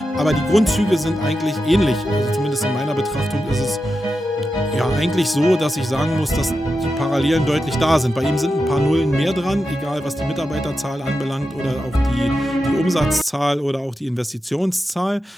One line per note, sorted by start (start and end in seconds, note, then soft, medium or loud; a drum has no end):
0.00 0.66 C4 medium
0.00 0.64 G#5 medium
0.14 0.22 F2 soft
0.14 0.21 C5 soft
0.31 0.39 F1 medium
0.31 0.40 F2 medium
0.31 0.48 C5 medium
0.31 0.47 F5 medium
0.49 0.57 F2 soft
0.49 0.57 C5 medium
0.49 0.56 F5 medium
0.66 0.74 G#1 medium
0.66 0.74 G#2 medium
0.66 2.08 D#4 medium
0.66 0.84 B4 medium
0.66 0.83 D#5 medium
0.66 3.45 G#5 medium
0.66 taiko medium
0.85 0.92 G#2 soft
0.85 0.93 B4 soft
0.85 0.92 D#5 soft
1.02 1.09 G#1 soft
1.02 1.10 G#2 soft
1.02 1.10 B4 soft
1.02 1.11 B4 soft
1.21 1.28 G#2 medium
1.21 1.37 B4 medium
1.21 1.37 D#5 medium
1.56 1.63 G#2 soft
1.56 1.63 B4 soft
1.56 1.64 B4 soft
1.71 1.80 G#1 medium
1.71 1.80 G#2 medium
1.71 1.88 B4 medium
1.71 taiko soft
1.76 1.91 D#5 medium
1.89 1.98 G#2 soft
1.89 1.97 B4 soft
1.89 1.99 D#5 soft
2.07 2.15 G#1 medium
2.07 2.15 G#2 medium
2.07 3.32 G#4 medium
2.07 2.24 B4 medium
2.07 2.25 D#5 medium
2.26 2.33 G#2 soft
2.26 2.33 B4 soft
2.26 2.33 D#5 soft
2.61 2.68 G#2 medium
2.61 2.77 B4 medium
2.61 2.78 D#5 medium
2.96 3.03 G#2 soft
2.96 3.03 B4 medium
2.96 3.04 B4 soft
3.14 3.21 G#1 medium
3.14 3.21 G#2 medium
3.14 3.29 B4 medium
3.14 3.32 D#5 medium
3.30 3.39 G#2 soft
3.30 3.38 B4 medium
3.30 3.40 D#5 medium
3.48 3.57 G#1 medium
3.48 3.56 G#2 medium
3.48 3.64 B4 medium
3.48 4.18 B4 medium
3.48 3.66 D#5 medium
3.48 6.28 G#5 medium
3.65 3.73 G#2 soft
3.65 3.73 B4 soft
3.65 3.75 D#5 soft
3.84 3.91 G#1 soft
3.84 3.91 G#2 soft
3.84 3.91 B4 soft
3.84 3.92 B4 soft
4.02 4.09 G#2 medium
4.02 4.19 B4 medium
4.02 4.19 D#5 soft
4.20 4.73 A#4 medium
4.37 4.45 G#2 soft
4.37 4.44 B4 soft
4.37 4.45 B4 soft
4.53 4.62 G#1 medium
4.53 4.61 G#2 medium
4.53 4.71 B4 medium
4.53 4.70 D#5 medium
4.71 4.79 G#2 soft
4.71 4.91 G#4 medium
4.71 4.79 B4 soft
4.71 4.78 D#5 soft
4.89 4.97 G#1 medium
4.89 4.97 G#2 medium
4.89 5.95 D#4 medium
4.89 5.06 B4 medium
4.89 5.06 D#5 medium
5.07 5.15 G#2 soft
5.07 5.15 B4 soft
5.07 5.14 D#5 soft
5.41 5.50 G#2 medium
5.41 5.59 B4 medium
5.41 5.58 D#5 medium
5.76 5.85 G#2 soft
5.76 5.84 B4 soft
5.76 5.86 B4 soft
5.94 6.03 G#1 medium
5.94 6.02 G#2 medium
5.94 6.13 B4 medium
5.94 6.09 D#5 soft
6.10 6.20 G#2 soft
6.10 6.18 D#5 soft
6.14 6.21 B4 soft
6.29 6.37 E1 medium
6.29 6.39 E2 medium
6.29 7.33 E4 medium
6.29 6.47 B4 soft
6.29 6.44 E5 medium
6.29 9.10 G5 medium
6.29 taiko medium
6.46 6.55 B4 soft
6.46 6.53 E5 soft
6.50 6.57 E2 soft
6.65 6.73 E1 soft
6.65 6.74 E2 soft
6.65 6.72 B4 soft
6.65 6.73 B4 soft
6.83 6.91 E2 medium
6.83 7.00 B4 soft
6.83 7.00 E5 soft
7.18 7.26 E2 soft
7.18 7.25 B4 soft
7.18 7.26 B4 soft
7.34 7.43 E1 soft
7.34 7.44 E2 soft
7.34 7.72 F#4 medium
7.34 7.51 B4 soft
7.34 7.52 E5 soft
7.52 7.62 E2 soft
7.52 7.60 B4 soft
7.52 7.60 E5 soft
7.70 7.78 E1 soft
7.70 7.79 E2 soft
7.70 9.10 G4 medium
7.70 7.87 B4 soft
7.70 7.87 E5 soft
7.88 7.97 E2 soft
7.88 7.95 B4 soft
7.88 7.95 E5 soft
8.23 8.31 E2 soft
8.23 8.41 B4 soft
8.23 8.41 E5 soft
8.58 8.67 E2 soft
8.58 8.66 B4 soft
8.76 8.84 E1 soft
8.76 8.84 E2 soft
8.76 8.93 B4 soft
8.76 8.93 E5 soft
8.94 9.02 E2 soft
8.94 9.01 B4 soft
8.94 9.01 E5 soft
9.11 9.19 C#2 soft
9.11 9.20 C#2 soft
9.11 11.21 C#4 soft
9.11 9.28 C#5 soft
9.11 9.28 E5 soft
9.11 11.71 G#5 soft
9.29 9.38 C#2 soft
9.29 9.36 C#5 soft
9.29 9.36 E5 soft
9.47 9.55 C#2 soft
9.47 9.56 C#2 soft
9.47 9.54 C#5 soft
9.47 9.55 C#5 soft
9.65 9.73 C#2 soft
9.65 9.82 C#5 soft
9.65 9.82 E5 soft
10.00 10.09 C#2 soft
10.00 10.07 C#5 soft
10.00 10.08 C#5 soft
10.18 10.25 C#2 soft
10.18 10.27 C#2 soft
10.18 10.35 C#5 soft
10.18 10.35 E5 soft
10.36 10.44 C#2 soft
10.36 10.43 C#5 soft
10.36 10.44 E5 soft
10.53 10.60 C#2 soft
10.53 10.61 C#2 soft
10.53 10.69 C#5 soft
10.53 10.67 E5 soft
10.69 10.79 C#2 soft
10.69 10.77 C#5 soft
10.69 10.76 E5 soft
11.06 11.14 C#2 soft
11.06 11.23 C#5 soft
11.06 11.23 E5 soft
11.40 11.49 C#2 soft
11.40 11.48 C#5 soft
11.40 11.49 C#5 soft
11.58 11.66 C#2 soft
11.58 11.74 C#5 soft
11.58 11.76 E5 soft
11.76 11.84 C#2 soft
11.76 11.83 C#5 soft
11.76 11.85 E5 soft
11.93 12.02 C#2 medium
11.93 13.21 G#2 medium
11.93 13.21 E3 medium
11.93 13.21 G#3 medium
11.93 12.96 C#4 medium
11.93 13.21 G#4 medium
11.93 12.96 C#5 medium
11.93 12.01 E5 soft
11.93 12.02 G#5 soft
11.93 taiko medium
12.29 12.37 C#2 soft
12.29 12.37 E5 soft
12.29 12.40 G#5 soft
12.64 12.73 C#2 soft
12.64 12.72 E5 soft
12.64 12.74 G#5 soft
12.99 13.07 C#2 soft
12.99 13.21 D#4 medium
12.99 13.08 C#5 soft
12.99 13.21 D#5 medium
12.99 13.08 E5 soft
12.99 13.10 G#5 soft
12.99 taiko medium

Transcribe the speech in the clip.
Aber die Grundzüge sind eigentlich ähnlich. Also zumindest in meiner Betrachtung ist es ja eigentlich so, dass ich sagen muss, dass die Parallelen deutlich da sind. Bei ihm sind ein paar Nullen mehr dran, egal was die Mitarbeiterzahl anbelangt oder auch die, die Umsatzzahl oder auch die Investitionszahl.